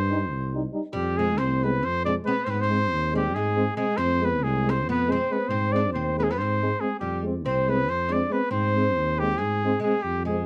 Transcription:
Already playing: G2 C4 C5
0.11 G3 D#4
0.31 C2
0.54 G3 D#4
0.73 G3 D#4
0.93 F2 G3 G4
1.16 G#3 C4 G#4
1.38 C2 C4 C5
1.63 G#3 B3 C4 B4
1.83 F2 C4 C5
2.06 G#3 C4 D4 D5
2.24 G#3 B3 C4 B4
2.45 G#2 C4 C5
2.50 B3 B4
2.61 C4 C5
2.69 G#3 C4
2.92 D#2
3.13 G3 G#3 C4 G4
3.35 G#2 G#3 G#4
3.56 G#3 C4
3.76 G#3 C4 G#4
3.97 F2 C4 C5
4.19 G#3 B3 C4
4.25 B4
4.41 C2 G#3 G#4
4.63 G#3 C4
4.69 C4 C5
4.86 F2 B3
4.90 B4
5.08 G#3 C4 C5
5.12 C4
5.30 G#3 B3 C4 B4
5.49 G#2 C4 C5
5.72 G#3 C4 D4 D5
5.93 D#2 C4 C5
6.18 G#3 B3 C4 B4
6.23 G#3 G#4
6.31 B3 B4
6.38 G#2 C4 C5
6.61 G#3 C4
6.80 G#3 C4 G#4
7.00 F2 G3 G4
7.22 G#3
7.26 C4
7.46 C2 C4 C5
7.67 G#3 B3 B4
7.72 C4
7.88 F2 C4 C5
8.09 G#3 D4
8.13 C4 D5
8.29 G#3 B3 C4 B4
8.51 G#2 C4 C5
8.75 G#3 C4
8.96 D#2
9.19 G3 G#3 C4 G4
9.38 G#3 G#4
9.42 G#2
9.64 G#3 C4
9.80 G#3 G#4
9.84 G#3 C4
9.99 G3 G4
10.05 F2
10.25 G#3 C4 G#4

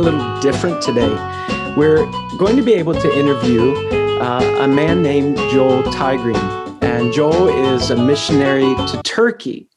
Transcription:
Already playing: A4
0.03 G#1 B3 F#4, kick, closed hi-hat
0.19 G#4, closed hi-hat
0.36 closed hi-hat
0.52 G#1 B3 E4 F#4, kick, snare, closed hi-hat
0.68 D4, closed hi-hat
0.85 D4 E4 B4, closed hi-hat
1.00 F#1 C#4 F#4 A4, kick, closed hi-hat
1.17 F#4, closed hi-hat
1.32 closed hi-hat
1.48 C#2 B3 C#5, snare, closed hi-hat
1.53 F#4
1.65 C#4, closed hi-hat
1.81 F#1 A4, closed hi-hat
1.96 B1 B3 B4, kick, closed hi-hat
2.12 B4, closed hi-hat
2.29 closed hi-hat
2.45 B1 B3 A4, kick, snare, closed hi-hat
2.61 closed hi-hat
2.78 D4, closed hi-hat
2.93 A1 C#4 C#5, kick, closed hi-hat
3.11 C#5, closed hi-hat
3.26 A4, closed hi-hat
3.42 E2 B3 A4, snare, closed hi-hat
3.58 C#4 B4, closed hi-hat
3.75 G1 A4, closed hi-hat
3.91 G#1 B3 G#4, kick, closed hi-hat
4.07 G#4, closed hi-hat
4.24 closed hi-hat
4.39 G#1 B3 G#4, muted clean electric guitar stroke, kick, snare, closed hi-hat
4.55 G#4, closed hi-hat
4.71 D4 B4, closed hi-hat
4.88 F#1 C#4 A4, kick, closed hi-hat
5.04 F#4, closed hi-hat
5.20 closed hi-hat
5.36 C#2 B3 G#4 C#5, snare, closed hi-hat
5.53 C#4, closed hi-hat
5.68 A1 A4, snare, closed hi-hat
5.85 B1 B3 F#4 B4, kick, closed hi-hat
6.02 B4, closed hi-hat
6.18 closed hi-hat
6.34 B1 B3 F#4 A4, kick, snare, closed hi-hat
6.50 closed hi-hat
6.66 D4, closed hi-hat
6.82 A1 C#4 A4, kick, closed hi-hat
6.99 C#5, closed hi-hat
7.15 A4, closed hi-hat
7.31 E2 B3 F#4, snare, closed hi-hat
7.47 C#4 B4, closed hi-hat
7.64 A1 A4, snare, closed hi-hat
7.80 G#1 B3 E4, kick, closed hi-hat
7.96 D4 G#4, closed hi-hat
8.12 E4, closed hi-hat
8.28 G#1 B3 F#4 G#4, kick, snare, closed hi-hat
8.45 F#4 G#4, closed hi-hat
8.61 D4 F#4 B4, closed hi-hat
8.77 F#1 C#4 A4, kick, closed hi-hat
8.93 D4 F#4, closed hi-hat

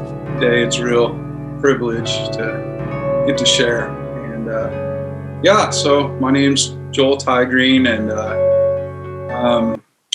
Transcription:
Already playing: B1 D3 G#3 G#4 E5
0.26 B1 D3
0.32 G#3 G#4
0.38 D5
1.93 A1 C#3
1.98 A3 F#4
2.05 E5
2.48 D5
2.79 B1 D3
2.85 G#3 G#4
2.91 C#5
3.35 B4
3.67 C#2 C#3
3.72 G#3 F4
3.79 G#4
4.60 F#2 C#3
4.66 A3 F#4
4.72 G#4
5.59 F#2 C#3
5.66 A3
5.72 F#4
7.76 F#2
8.01 C#3
8.26 A3 F#4 C#5
8.51 F#4
8.77 C#4
9.04 F#4
9.29 A3 C#5 A5
9.52 C#4

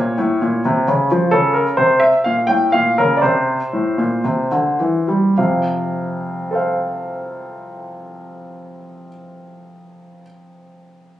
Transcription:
Already playing: A#2 C#5
0.18 A2
0.42 A#2
0.65 C3
0.88 C#3
1.11 F3
1.31 C#3 A4
1.54 A#4
1.77 C3 C5
2.00 E5
2.24 A#2 F5
2.47 A2 G5
2.72 A#2 F5
2.98 C#3 A#4
3.17 D5
3.22 C3 C5
3.73 A2
3.98 A#2
4.24 C3
4.51 D3
4.80 E3
5.08 G3
5.38 F2 C3 F5
6.51 A4 C5
6.55 F5

